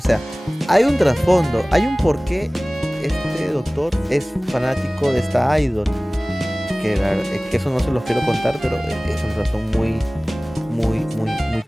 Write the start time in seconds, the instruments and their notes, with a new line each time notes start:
0.05 fingered electric bass D#2, grand piano G#3 C#4 F4 C5, kick, crash
0.32 muted fingered electric bass stroke, closed hi-hat
0.47 fingered electric bass D#3
0.61 grand piano G#3 C#4 F4 C5, snare, closed hi-hat
0.74 violin F5, muted fingered electric bass stroke
0.88 fingered electric bass D#2, violin C#5, closed hi-hat
1.02 violin A#4
1.16 grand piano G#3 C#4 F4 C#5, violin C5, snare, closed hi-hat
1.30 fingered electric bass D#2, violin G#4
1.44 violin F4, closed hi-hat
1.59 violin G4
1.71 fingered electric bass A#1, violin G#4, kick, closed hi-hat
1.99 fingered electric bass D#2, grand piano G#3 C#4 F4 C5, kick, closed hi-hat
2.27 kick, closed hi-hat
2.41 fingered electric bass D#2
2.55 grand piano G#3 C#4 F4 C#5, violin C#5, snare, closed hi-hat
2.83 fingered electric bass D#3, closed hi-hat
3.10 grand piano G#3 C#4 F4 C5, violin D#5, kick, closed hi-hat
3.24 fingered electric bass D#3
3.37 closed hi-hat
3.66 fingered electric bass D#2, snare, closed hi-hat
3.92 fingered electric bass F#2, grand piano G#3 D#4 E4 B4, kick, closed hi-hat
4.21 muted fingered electric bass stroke, closed hi-hat
4.35 fingered electric bass F#3
4.47 grand piano G#3 D#4 E4 B4, violin D#5, snare, closed hi-hat
4.63 muted fingered electric bass stroke
4.76 fingered electric bass F#2, closed hi-hat
5.03 grand piano G#3 D#4 E4 B4, violin E5, closed hi-hat
5.17 fingered electric bass F#2
5.31 closed hi-hat
5.58 fingered electric bass C#2, kick, closed hi-hat
5.86 fingered electric bass F#2, grand piano G#3 D#4 E4 G#4, kick, closed hi-hat
6.13 violin E5, kick, closed hi-hat
6.29 fingered electric bass F#2
6.41 grand piano G#3 D#4 E4 B4, snare, closed hi-hat
6.68 fingered electric bass F#3, violin D#5, closed hi-hat
6.96 grand piano G#3 D#4 E4 B4, violin C#5, kick, snare, closed hi-hat
7.11 fingered electric bass F#3
7.24 snare, closed hi-hat
7.51 fingered electric bass F#2, closed hi-hat
7.79 fingered electric bass D#2, grand piano G#3 C#4 F4 C5, kick, closed hi-hat
8.07 violin G5, muted fingered electric bass stroke, snare, closed hi-hat
8.22 fingered electric bass D#3
8.34 grand piano G#3 C#4 F4 G4, snare, closed hi-hat
8.49 muted fingered electric bass stroke
8.62 fingered electric bass D#2, violin F5, closed hi-hat
8.90 grand piano G#3 C#4 F4 C5, violin D#5, closed hi-hat
9.05 fingered electric bass D#2
9.17 closed hi-hat
9.45 fingered electric bass A#1, kick, closed hi-hat
9.73 fingered electric bass D#2, grand piano G#3 C#4 F4 C#5, kick, closed hi-hat
10.00 kick, closed hi-hat
10.15 fingered electric bass D#2
10.28 grand piano G#3 C#4 F4 C5, snare, closed hi-hat
10.55 fingered electric bass D#3, closed hi-hat
10.83 grand piano G#3 C#4 F4 C5, kick, closed hi-hat
10.98 fingered electric bass D#3
11.11 closed hi-hat
11.27 violin G5
11.38 fingered electric bass C#2, violin F5, closed hi-hat
11.53 violin D#5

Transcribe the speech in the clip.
sea, hay un trasfondo, hay un porqué este doctor es fanático de esta idol. Que, eh, que eso no se los quiero contar, pero eh, es una razón muy, muy, muy, muy